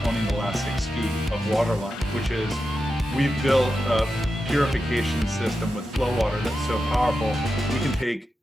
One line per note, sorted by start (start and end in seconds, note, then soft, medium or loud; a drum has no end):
0.04 0.28 A1 medium
0.04 0.28 A2 medium
0.04 0.28 E3 medium
0.04 0.30 A3 loud
0.04 0.77 E5 loud
0.04 kick medium
0.04 open hi-hat medium
0.29 0.53 A1 medium
0.29 0.49 A2 medium
0.29 0.49 E3 medium
0.29 kick medium
0.52 0.77 C2 medium
0.52 0.77 C3 medium
0.52 0.78 G3 medium
0.52 0.79 C4 loud
0.52 snare loud
0.52 open hi-hat medium
0.77 1.24 D#2 medium
0.77 1.26 D#3 medium
0.77 1.26 A#3 medium
0.77 1.27 D#4 medium
0.77 kick loud
1.02 open hi-hat medium
1.26 1.51 G2 medium
1.26 1.51 G3 medium
1.26 1.51 D4 medium
1.26 1.51 G4 loud
1.26 kick medium
1.41 snare soft
1.51 1.75 A1 medium
1.51 1.72 A2 medium
1.51 1.72 E3 medium
1.51 snare loud
1.51 open hi-hat medium
2.00 2.25 G1 medium
2.00 2.25 G2 medium
2.00 2.25 D3 loud
2.00 2.25 G3 loud
2.00 kick medium
2.00 open hi-hat soft
2.25 2.49 A1 medium
2.25 2.49 A2 medium
2.25 2.50 E3 medium
2.25 2.49 A3 medium
2.25 kick loud
2.49 3.45 D2 medium
2.49 3.48 D3 medium
2.49 3.48 A3 medium
2.49 3.48 D4 medium
2.49 2.75 C6 loud
2.49 snare loud
2.49 open hi-hat soft
2.77 2.90 A5 loud
2.90 3.00 G5 medium
3.00 3.12 A5 medium
3.00 kick loud
3.00 open hi-hat medium
3.14 3.25 G5 medium
3.27 3.39 E5 medium
3.37 3.50 G5 medium
3.37 snare soft
3.48 3.96 G1 medium
3.48 3.97 G2 medium
3.48 3.98 D3 loud
3.48 3.98 G3 medium
3.48 3.62 E5 medium
3.48 snare loud
3.48 open hi-hat medium
3.62 3.74 C5 medium
3.75 3.98 E5 medium
3.99 4.22 A1 medium
3.99 4.22 A2 loud
3.99 4.23 E3 loud
3.99 4.23 A3 loud
3.99 4.72 E5 loud
3.99 kick medium
3.99 open hi-hat medium
4.23 4.46 A1 medium
4.23 4.43 A2 medium
4.23 4.43 E3 medium
4.23 kick medium
4.48 4.71 C2 medium
4.48 4.72 C3 loud
4.48 4.72 G3 medium
4.48 4.73 C4 loud
4.48 snare loud
4.48 open hi-hat medium
4.72 5.19 D#2 medium
4.72 5.21 D#3 medium
4.72 5.21 A#3 medium
4.72 5.21 D#4 loud
4.72 kick loud
4.97 open hi-hat medium
5.21 5.45 G2 loud
5.21 5.45 G3 medium
5.21 5.46 D4 medium
5.21 5.46 G4 loud
5.21 kick medium
5.45 5.69 A1 medium
5.45 5.66 A2 medium
5.45 5.65 E3 medium
5.45 snare loud
5.45 open hi-hat medium
5.94 6.19 G1 medium
5.94 6.19 G2 medium
5.94 6.19 D3 loud
5.94 6.19 G3 loud
5.94 kick medium
5.94 open hi-hat medium
6.19 6.43 A1 medium
6.19 6.44 A2 medium
6.19 6.44 E3 loud
6.19 6.44 A3 loud
6.19 kick loud
6.44 7.40 D2 medium
6.44 7.43 D3 medium
6.44 7.44 A3 loud
6.44 7.44 D4 loud
6.44 7.18 C6 loud
6.44 snare loud
6.44 open hi-hat medium
6.94 kick loud
6.94 open hi-hat medium
7.21 7.44 G5 loud
7.33 snare soft
7.44 7.90 G1 medium
7.44 7.93 G2 medium
7.44 7.93 D3 medium
7.44 7.94 G3 loud
7.44 7.70 E5 loud
7.44 snare medium
7.58 snare medium
7.69 7.95 E5 loud
7.69 snare medium
7.82 snare medium
7.93 8.04 A1 medium
7.93 8.04 A2 medium
7.93 8.04 E3 medium
7.93 8.04 A3 medium
7.93 kick medium
7.93 open hi-hat medium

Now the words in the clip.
owning the last six feet of water line, which is we've built a purification system with Flowater that's so powerful. We can take